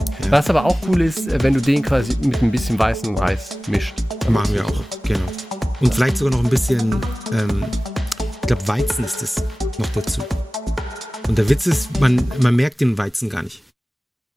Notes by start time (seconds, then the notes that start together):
0.12 snare
0.23 A1 G3, open hi-hat, shaker
0.36 closed hi-hat, open hi-hat, shaker
0.46 kick, snare, shaker
0.59 A3, closed hi-hat
0.70 A1, open hi-hat
0.82 G3, snare, shaker
0.93 A1, kick, shaker
1.06 snare
1.17 A3, open hi-hat, shaker
1.29 A1, snare, shaker
1.40 G3, kick, snare, shaker
1.53 snare, shaker
1.58 shaker
1.63 snare, open hi-hat, shaker
1.76 A3, closed hi-hat, open hi-hat, shaker
1.87 A1, kick, shaker
2.00 G3, snare
2.10 A1, open hi-hat, shaker
2.23 closed hi-hat, open hi-hat, shaker
2.34 A3, kick, snare, shaker
2.57 A1 G3, kick, open hi-hat, shaker
2.70 snare, shaker
2.81 A1, kick, shaker
2.93 A3
3.04 open hi-hat, shaker
3.17 A1 G3, shaker
3.28 kick, snare, shaker
3.40 shaker
3.46 shaker
3.51 A3, open hi-hat, shaker
3.64 snare, open hi-hat, shaker
3.74 A1 G3, kick, shaker
3.87 snare
3.98 A1, open hi-hat, shaker
4.11 A3, closed hi-hat, open hi-hat, shaker
4.21 kick, snare, shaker
4.34 G3, closed hi-hat
4.45 A1, open hi-hat
4.57 snare, shaker
4.68 A1 A3, kick, shaker
4.81 snare
4.92 G3, open hi-hat, shaker
5.04 A1, snare, shaker
5.15 kick, snare, shaker
5.28 A3, snare, shaker
5.33 shaker
5.38 snare, open hi-hat, shaker
5.51 G3, closed hi-hat, open hi-hat, shaker
5.62 A1, kick, shaker
5.75 snare
5.85 A1 A3, open hi-hat, shaker
5.98 closed hi-hat, open hi-hat, shaker
6.09 G3, kick, snare, shaker
6.32 A1, kick, open hi-hat, shaker
6.45 A3, snare, shaker
6.56 A1, kick, shaker
6.68 G3
6.79 B3, open hi-hat, shaker
6.92 A1 G3, shaker
7.03 B3, kick, snare, shaker
7.15 shaker
7.21 shaker
7.26 A3, open hi-hat, shaker
7.39 snare, open hi-hat, shaker
7.49 A1, kick, shaker
7.62 A3, snare
7.73 A1, open hi-hat, shaker
7.86 G3, closed hi-hat, open hi-hat, shaker
7.96 kick, snare, shaker
8.09 closed hi-hat
8.20 A1 A3, open hi-hat
8.32 snare, shaker
8.43 A1 G3, kick, shaker
8.56 snare
8.67 open hi-hat, shaker
8.79 A1 A3, snare, shaker
8.90 kick, cross-stick, snare, shaker
9.03 G3, snare, shaker
9.08 shaker
9.14 snare, open hi-hat, shaker
9.26 closed hi-hat, open hi-hat, shaker
9.37 A1 A3, kick, shaker
9.50 snare
9.60 A1 G3, open hi-hat, shaker
9.73 closed hi-hat, open hi-hat, shaker
9.84 kick, snare, shaker
9.97 A3
10.07 A1, kick, open hi-hat, shaker
10.20 G3, snare, shaker
10.31 A1, kick, shaker
10.54 A3, open hi-hat, shaker
10.67 A1, shaker
10.78 G3, kick, cross-stick, snare, shaker
10.90 shaker
10.96 shaker
11.01 open hi-hat, shaker
11.14 A3, snare, open hi-hat, shaker
11.24 A1, kick, shaker
11.37 G3, snare
11.48 A1, open hi-hat, shaker
11.61 closed hi-hat, open hi-hat, shaker
11.71 A3, kick, snare, shaker
11.84 closed hi-hat
11.95 A1 G3, open hi-hat
12.08 snare, shaker
12.18 A1, kick, shaker
12.31 A3, snare
12.42 open hi-hat, shaker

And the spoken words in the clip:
Ja. Was aber auch cool ist, äh, wenn du den quasi mit ein bisschen weißem Reis mischt. Machen wir auch, so. genau. Und vielleicht sogar noch ein bisschen, ähm, ich glaube, Weizen ist es noch dazu. Und der Witz ist, man, man merkt den Weizen gar nicht.